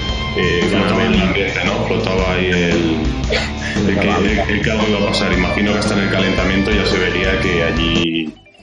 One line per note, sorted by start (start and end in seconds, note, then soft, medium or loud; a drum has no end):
0.00 1.10 C5 medium
0.00 snare soft
0.09 0.41 D1 medium
0.09 0.42 D2 loud
0.09 kick loud
0.09 closed hi-hat medium
0.42 0.61 D1 medium
0.42 0.58 D2 medium
0.42 closed hi-hat medium
0.61 1.11 G#1 medium
0.61 1.14 G#2 medium
0.61 snare loud
0.61 closed hi-hat medium
0.95 closed hi-hat medium
1.14 1.63 D1 medium
1.14 1.67 D2 loud
1.14 kick loud
1.14 closed hi-hat medium
1.48 closed hi-hat medium
1.66 2.15 A1 medium
1.66 2.19 A2 medium
1.66 snare medium
1.66 closed hi-hat medium
2.00 closed hi-hat medium
2.18 2.68 F1 medium
2.18 2.71 F2 loud
2.18 kick medium
2.18 closed hi-hat medium
2.52 closed hi-hat medium
2.71 3.03 D1 medium
2.71 3.04 D2 medium
2.71 snare loud
2.71 closed hi-hat medium
3.05 3.23 C2 medium
3.05 3.23 C3 loud
3.05 kick loud
3.05 closed hi-hat medium
3.23 3.72 D1 medium
3.23 3.75 D2 loud
3.23 kick loud
3.23 closed hi-hat medium
3.57 closed hi-hat medium
3.75 4.25 F1 medium
3.75 4.28 F2 loud
3.75 snare medium
3.75 closed hi-hat medium
4.10 closed hi-hat medium
4.28 4.60 D1 medium
4.28 4.61 D2 loud
4.28 kick medium
4.28 closed hi-hat medium
4.62 4.79 D1 medium
4.62 4.77 D2 medium
4.62 closed hi-hat medium
4.80 5.30 G#1 medium
4.80 5.33 G#2 medium
4.80 5.12 C5 medium
4.80 snare loud
4.80 closed hi-hat medium
5.13 5.33 C5 medium
5.13 closed hi-hat medium
5.32 5.82 D1 medium
5.32 5.85 D2 loud
5.32 5.64 D5 medium
5.32 kick loud
5.32 closed hi-hat medium
5.67 6.16 F5 loud
5.67 closed hi-hat medium
5.85 6.34 A1 medium
5.85 6.37 A2 medium
5.85 snare medium
5.85 closed hi-hat medium
6.19 6.36 C5 medium
6.19 closed hi-hat medium
6.38 6.70 D1 medium
6.38 6.72 D2 loud
6.38 8.04 D5 medium
6.38 kick loud
6.38 closed hi-hat medium
6.72 7.21 G1 medium
6.72 7.24 G2 loud
6.72 kick loud
6.72 closed hi-hat medium
6.91 snare loud
6.91 closed hi-hat medium
7.08 snare soft
7.24 7.73 D1 medium
7.24 7.76 D2 loud
7.24 kick medium
7.24 closed hi-hat medium
7.43 closed hi-hat medium
7.77 8.04 G1 medium
7.77 8.04 G2 medium
7.77 kick medium
7.77 closed hi-hat medium
7.95 snare medium
7.95 closed hi-hat medium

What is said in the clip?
Eh, Flotaba en el ambiente, ¿no? Flotaba ahí el, el, que, el, el, que, algo iba a pasar. Imagino que hasta en el calentamiento ya se vería que allí...